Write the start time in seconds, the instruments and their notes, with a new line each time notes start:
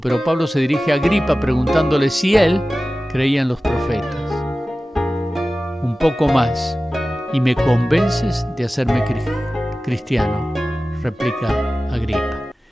0.09 resonator guitar played with a steel bar D#4 C5
0.73 resonator guitar played with a steel bar F4 C#5
1.03 upright bass C#2, ukulele C#4 F4 G#4 C5, resonator guitar played with a steel bar G#4 D#5
1.54 resonator guitar played with a steel bar C#5
1.67 ukulele C#4 F4 G#4, resonator guitar played with a steel bar F4 C#5
2.07 ukulele C#4 F4
2.33 upright bass G#1, ukulele C#4 F4 G#4 C5, resonator guitar played with a steel bar F4 C5
2.70 ukulele C#4 C5, resonator guitar played with a steel bar F#4 D#5
3.65 upright bass D2, ukulele D4 F4 G#4 A#4, resonator guitar played with a steel bar F4 D5
4.02 resonator guitar played with a steel bar D4 A#4
4.30 ukulele D4 F4 G#4 A#4
4.67 ukulele D4 F4 A#4
4.95 upright bass F2, ukulele D4 F4 G#4 A#4
5.32 resonator guitar played with a steel bar F4, ukulele A#4
5.37 resonator guitar played with a steel bar D5
6.00 resonator guitar played with a steel bar F#4 D#5
6.26 upright bass D#2, ukulele D#4 F#4 A#4 C#5, resonator guitar played with a steel bar A#4 F5
6.91 ukulele D#4 F#4 A#4 C#5, resonator guitar played with a steel bar F#4 D#5
7.28 ukulele D#4 F#4 C#5
7.56 upright bass A#1, ukulele D#4 F#4 A#4 C#5, resonator guitar played with a steel bar F#4 C#5
7.94 ukulele D#4 F#4 C#5, resonator guitar played with a steel bar G#4 F5
8.87 upright bass G#1, ukulele D#4 F#4 G#4 C5, resonator guitar played with a steel bar F#4 D#5
9.26 resonator guitar played with a steel bar D#4 C5
9.53 ukulele D#4 F#4 G#4 C5
9.89 ukulele D#4 F#4 C5
10.18 upright bass D#2, ukulele D#4 F#4 G#4 C5
10.55 ukulele D#4, resonator guitar played with a steel bar F4 C#5
11.19 ukulele D#4 F#4 C5, resonator guitar played with a steel bar F#4 D#5
11.48 upright bass C#2, ukulele C#4 F4 G#4 C5, resonator guitar played with a steel bar G#4 F5
12.13 ukulele C#4 F4 G#4 C5, resonator guitar played with a steel bar G#4 D#5